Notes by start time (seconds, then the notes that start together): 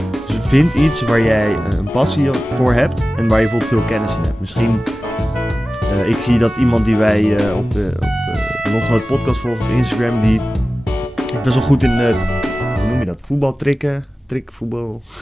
Already playing: A#3 C#4 E4 A#4
0.00 F#2
0.14 G#4 C#5, snare, open hi-hat
0.30 A#1 A#4 E5, snare
0.45 B1 F#4, kick, closed hi-hat, crash
0.61 B4
0.77 F#4 A4 D5, kick, open hi-hat
0.93 muted picked electric bass stroke
1.08 F#4 A4 B4 D5, muted picked electric bass stroke, snare, clap, closed hi-hat
1.24 D2 A3 C#4 D4 F#4 A4
1.39 A3 C#4 D4 F#4, open hi-hat
1.56 E2
1.72 D4 F#4, kick, closed hi-hat
1.87 F#4 A4 E5
2.03 F#2 A3 C#4 D4 E4, open hi-hat
2.18 D4 F#4 A4 D5
2.34 F#4 A4 E5, snare, clap, closed hi-hat
2.51 B2 A3 C#4 D4 F#4
2.66 kick, open hi-hat
2.83 F1
2.97 F#1 A4, kick, closed hi-hat
3.15 C#5
3.30 E5, kick, open hi-hat
3.46 muted picked electric bass stroke
3.61 C#5, muted picked electric bass stroke, snare, clap, closed hi-hat
3.76 A1 A3 C#4 E4 G#4 A4 C#5
3.92 A3 C#4 E4 F#4 G#4, open hi-hat
4.08 A1 E4 A4 C#5
4.24 E4 G#4, kick, closed hi-hat
4.54 B1 A3 C#4 E4 F#4 A4 C#5, open hi-hat
4.70 E4 G#4 A4
4.87 snare, clap, closed hi-hat
5.02 A3 C#4 E4 A4 E5
5.19 E1, kick, open hi-hat
5.35 A#1 E4 A4 B4 E5
5.50 B1, kick, closed hi-hat
5.66 D5
5.82 F#4 A4 D5, kick, open hi-hat
5.97 B4, muted picked electric bass stroke
6.12 F#4 A4 D5, muted picked electric bass stroke, snare, clap, closed hi-hat
6.28 D2 F#4
6.45 open hi-hat
6.61 E2
6.76 kick, closed hi-hat
6.93 F#4 A4 E5
7.08 F#2, open hi-hat
7.24 F#4 A4 D5
7.39 F#4 A4 E5, snare, clap, closed hi-hat
7.56 B2
7.71 kick, open hi-hat
7.87 F1
8.02 F#1 F#5, kick, closed hi-hat
8.34 E5, kick, open hi-hat
8.51 muted picked electric bass stroke
8.66 muted picked electric bass stroke, snare, clap, closed hi-hat
8.81 A1 E4 A4 C#5
8.98 C#5, open hi-hat
9.13 A1 E4 A4 C#5
9.29 kick, closed hi-hat
9.46 B4
9.60 B1 E4 A4 C#5, open hi-hat
9.79 F#4
9.92 snare, clap, closed hi-hat
10.07 E4 A4 E5
10.24 E1, kick, open hi-hat
10.39 A#1 E4 A4 E5
10.55 B1, kick, closed hi-hat
10.87 F#4 A4 D5, kick, open hi-hat
11.03 muted picked electric bass stroke
11.19 F#4 A4 D5, snare, clap, closed hi-hat
11.35 A3 C#4 D4 F#4
11.50 A3 C#4 D4 F#4, muted picked electric bass stroke, open hi-hat
11.66 D2
11.81 D4 F#4 F#5, kick, closed hi-hat
11.97 F#4 A4 E5
12.12 F#2 A3 C#4 D4 F#4 E5, open hi-hat
12.29 D4 F#4 A4 D5
12.44 F#4 A4 E5, snare, clap, closed hi-hat
12.60 B2 A3 B3 D4 E4
12.67 F#4
12.76 D5, kick, open hi-hat
12.93 F1